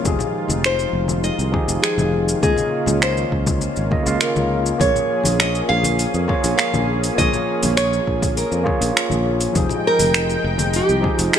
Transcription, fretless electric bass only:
0.05 F1
0.49 F1
0.93 F1
1.39 C2
1.68 F1
1.98 F1
2.43 C#2
2.87 C#2
3.32 C#2
3.77 G#1
4.06 C#2
4.36 C#2
4.81 A#1
5.25 A#1
5.70 A#1
6.14 F2
6.44 A#1
6.74 A#1
7.18 A#1
7.63 A#1
8.08 A#1
8.52 F2
8.81 A#1
9.11 A#1
9.56 F1
10.00 F1
10.44 F1
10.89 C2
11.19 F1

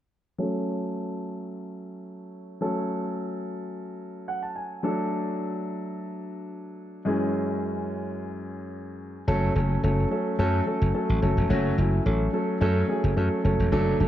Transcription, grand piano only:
0.38 F#3 A3 C#4 A4
2.61 F#3 A3 C#4 A4
4.28 F#5
4.43 A5
4.56 G#5
4.83 F#3 A3 D4 A4
7.05 F#2 E3 G#3 C#4 G#4
9.28 F#3 A3 C#4 A4
9.55 A3 C#4 A4
9.83 F#3 A3 C#4 A4
10.11 F#3 A3 C#4 A4
10.39 F#3 A3 C#4 A4
10.67 F#3 A3 C#4 A4
10.94 F#3 A3 C#4 A4
11.22 F#3 A3 C#4 A4
11.50 F#3 A3 C#4 F#4
11.78 F#3 A3 C#4 E4
12.05 F#3 A3 C#4 A4
12.33 F#3 A3 C#4 A4
12.61 F#3 A3 C#4 A4
12.88 F#3 A3 C#4 G#4
13.16 F#3 A3 C#4 A4
13.44 F#3 A3 C#4 A4
13.72 F#3 A3 D4 A4
14.00 F#3 A3 D4 A4

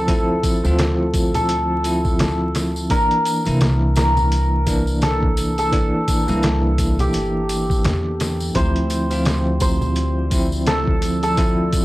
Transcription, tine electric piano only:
Already playing: F3 C4 E4
0.08 F3 C4 E4
0.64 F3 C4 F4
1.83 F3 C4 E4
2.90 E3 A#3 D4
3.45 E3 A#3 E4
4.66 E3 A#3 D4
5.72 E3 A#3 D4
6.27 E3 A#3 E4
8.55 F3 C4 E4
9.10 F3 C4 F4
10.31 F3 C4 E4
11.37 F3 C4 E4

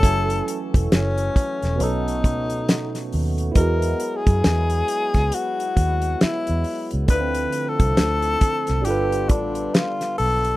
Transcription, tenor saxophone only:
Already playing: A4
0.94 C#4
1.82 D#4
3.57 A#4
4.17 G#4
5.34 F#4
6.22 E4
7.10 B4
7.69 A4
8.85 G4
9.29 D4
9.74 F4
10.18 A4

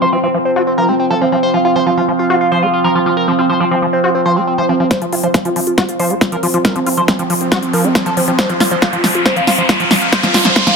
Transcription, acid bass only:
0.02 F3
0.13 F3
0.23 F3
0.34 F3
0.56 F#4
0.78 F3
0.89 A3
1.10 F3
1.21 F3
1.32 F3
1.54 F3
1.65 F4
1.76 F3
1.86 F3
1.97 F3
2.08 F3
2.30 F#4
2.52 F3
2.63 A3
2.84 F3
2.95 F3
3.06 F3
3.28 F3
3.39 F4
3.50 F3
3.60 F3
3.71 F3
3.82 F3
4.04 F#4
4.26 F3
4.36 A3
4.58 F3
4.69 F3
4.80 F3
5.02 F3
5.13 F4
5.23 F3
5.34 F3
5.45 F3
5.56 F3
5.78 F#4
5.99 F3
6.10 A3
6.32 F3
6.43 F3
6.54 F3
6.76 F3
6.86 F4
6.97 F3
7.08 F3
7.19 F3
7.30 F3
7.52 F#4
7.73 F3
7.84 A3
8.06 F3
8.17 F3
8.28 F3
8.49 F3
8.60 F4
8.71 F3
8.82 F3
8.93 F3
9.04 F3
9.36 F3
9.47 F4
9.58 F3
9.69 F3
9.80 F3
9.91 F3
10.23 F3
10.34 F4
10.45 F3
10.67 F3

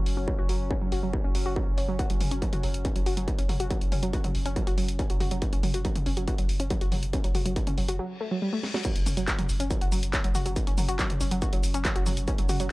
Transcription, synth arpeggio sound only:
0.17 C#4
0.28 F#3
0.39 F#4
0.49 F#3
0.71 C#4
0.81 F#3
0.92 F#4
1.03 F#3
1.24 C#4
1.35 F#3
1.46 F#4
1.56 F#3
1.78 C#4
1.89 F#3
1.99 F#4
2.10 F#3
2.31 C#4
2.42 F#3
2.53 F#4
2.64 F#3
2.85 C#4
2.96 F#3
3.06 F#4
3.17 F#3
3.39 C#4
3.49 F#3
3.60 F#4
3.71 F#3
3.92 C#4
4.03 F#3
4.13 F#4
4.24 F#3
4.46 C#4
4.56 F#3
4.67 F#4
4.78 F#3
4.99 C#4
5.10 F#3
5.20 F#4
5.31 F#3
5.53 C#4
5.63 F#3
5.74 F#4
5.85 F#3
6.06 C#4
6.17 F#3
6.28 F#4
6.38 F#3
6.60 C#4
6.71 F#3
6.81 F#4
6.92 F#3
7.13 C#4
7.24 F#3
7.35 F#4
7.46 F#3
7.67 C#4
7.78 F#3
7.89 F#4
7.99 F#3
8.21 A3
8.31 F#3
8.42 G3
8.53 A3
8.74 F#3
8.85 F#3
9.06 C#4
9.17 F#3
9.28 F#4
9.39 F#3
9.60 C#4
9.71 F#3
9.81 F#4
9.92 F#3
10.13 C#4
10.24 F#3
10.35 F#4
10.46 F#3
10.67 C#4
10.78 F#3
10.88 F#4
10.99 F#3
11.21 C#4
11.31 F#3
11.42 F#4
11.53 F#3
11.74 C#4
11.85 F#3
11.96 F#4
12.06 F#3
12.28 C#4
12.39 F#3
12.49 F#4
12.60 F#3

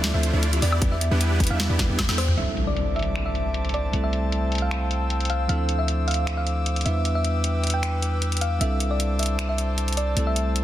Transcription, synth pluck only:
0.14 E5
0.62 D5
0.92 E5
1.50 F5
2.18 C5
2.37 E5
2.67 D5
2.96 E5
3.26 E5
3.74 D5
4.04 E5
4.62 F5
5.30 F5
5.49 F5
5.79 E5
6.08 F5
6.37 F5
6.86 E5
7.15 E5
7.74 G5
8.41 F5
8.61 E5
8.91 D5
9.19 E5
9.49 E5
9.97 D5
10.27 E5

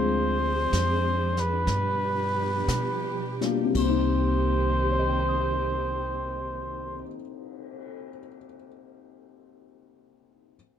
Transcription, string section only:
Already playing: F3 G#3 C4 D4 G#4
1.69 B2 F3 G3 G4
3.76 D#3 A#3 C4 G4

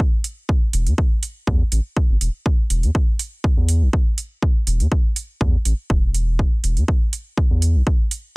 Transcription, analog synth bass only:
0.73 E1
0.87 E2
1.47 E2
1.72 A1
2.10 G1
2.21 E1
2.70 E1
2.83 E2
3.57 E2
3.82 B1
4.67 E1
4.80 E2
5.41 E2
5.66 A1
5.90 E1
6.64 E1
6.77 E2
7.51 E2
7.75 B1

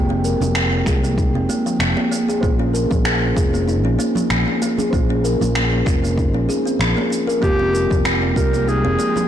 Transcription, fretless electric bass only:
Already playing: F1
0.40 F1
0.86 C2
1.34 F1
1.79 F1
2.43 A#1
2.91 A#1
3.37 F1
3.84 A#1
4.30 A#1
4.93 A#1
5.41 A#1
5.86 F1
6.34 A#1
6.79 A#1
7.43 F1
7.91 F1
8.36 C2
8.85 F1

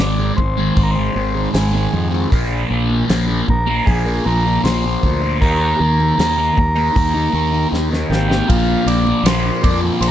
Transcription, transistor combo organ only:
Already playing: D5
0.36 C5
0.75 C5
0.83 A#4
0.90 C5
1.53 G#4
3.50 A#4
3.78 A#4
3.86 G#4
4.26 A#4
4.64 C5
5.41 A#4
8.10 G4
8.49 F4
8.87 D5
9.26 C5
9.63 D5
10.01 C5

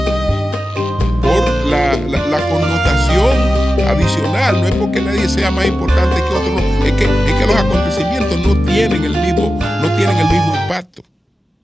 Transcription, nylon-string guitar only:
0.06 D#3 G3 D4 G4
0.29 D#3 G3 D4 G4
0.53 muted nylon-string guitar stroke
0.76 D#3 G3 D4 G4
0.98 D#3 G3 D4 G4
1.46 D3 A#3 D4 F4
1.68 A#3 D4 F4
1.92 D3 A#3 D4 F4
2.15 A#3 D4 F4
2.38 muted nylon-string guitar stroke
2.62 A#3 D4 F4
2.84 D3 A#3 D4 F4
3.32 C3 D#3 G3 C4 G4
3.55 G3 C4 G4
3.78 C3 D#3 G3 C4 G4
4.00 G3 C4 G4
4.25 muted nylon-string guitar stroke
4.47 G3 C4 G4
4.70 C3 G3 C4 G4
5.17 D3 A3 C4 F#4
5.41 A3 C4 F#4
5.65 D3 A3 C4 F#4
5.87 A3 C4 F#4
6.11 muted nylon-string guitar stroke
6.35 A3 C4 F#4
6.58 D3 A3 C4 F#4
7.05 B2 D3 G3 B3 G4
7.28 G3 B3 G4
7.50 B2 D3 G3 B3 G4
7.73 G3 B3 G4
7.97 muted nylon-string guitar stroke
8.20 G3 B3 G4
8.43 B2 D3 G3 B3 G4
8.90 D3 G#3 D4 F4
9.13 G#3 F4
9.36 D3 G#3 D4 F4
9.60 G#3 D4 F4
9.84 muted nylon-string guitar stroke
10.07 G#3 D4 F4
10.31 D3 D4 F4

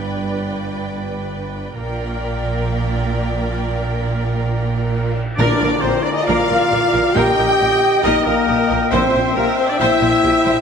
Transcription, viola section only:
Already playing: B4
1.78 A#4
5.39 A#4 D5
5.62 A#4
5.83 F4
6.27 A#4
6.49 A#4
6.71 F4
6.94 A#4
7.16 A#4 D#5
7.39 A#4
7.60 G4
8.03 A#4
8.26 A#4
8.47 G4
8.70 A#4
8.91 C5 E5
9.14 C5
9.37 G4
9.80 C5
10.02 C5
10.23 G4
10.45 C5

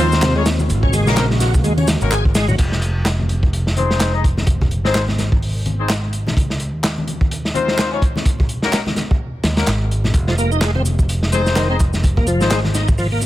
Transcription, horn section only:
0.00 C4 D#4 F4 C5
0.36 C#4 D#4 F4 C#5
1.07 A#3 C#4 F#4 A#4
2.01 A#3 C#4 F#4 A#4
3.77 C4 D#4 G#4 C5
4.14 D#4 G#4 D#5
4.85 C4 D#4 G#4 C5
5.79 C4 D#4 G#4 C5
7.55 C4 D#4 F4 C5
7.92 C#4 D#4 F4 C#5
8.63 A#3 C#4 F#4 A#4
9.57 A#3 C#4 F#4 A#4
11.32 C4 D#4 G#4 C5
11.69 D#4 G#4 D#5
12.41 C4 D#4 G#4 C5

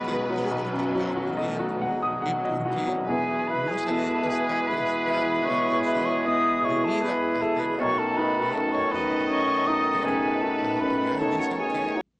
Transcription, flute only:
3.06 G#5
3.47 B5
3.68 G#5
3.87 A5
4.27 G#5
4.67 B5
5.45 C#6
5.84 B5
6.05 C#6
6.25 D#6
6.65 C#6
6.84 A5
7.04 B5
7.42 A5
7.61 B5
7.80 C#6
7.99 A5
8.17 B5
8.53 A5
8.72 C#6
8.91 B5
9.29 C#6
9.67 D#6
10.04 G#5
10.41 A5
10.80 B5
11.19 A5
11.40 F#5
11.58 G#5
11.95 F#5

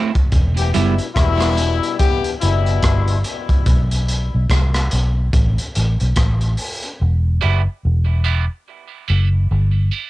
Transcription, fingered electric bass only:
0.33 E1
0.76 F#1
1.17 E1
2.43 F#1
2.84 G1
3.67 B1
4.35 B1
4.50 C2
4.93 B1
5.34 A1
5.77 A1
6.01 B1
6.17 A1
7.02 E1
7.44 F#1
7.85 E1
9.10 F#1
9.51 G1

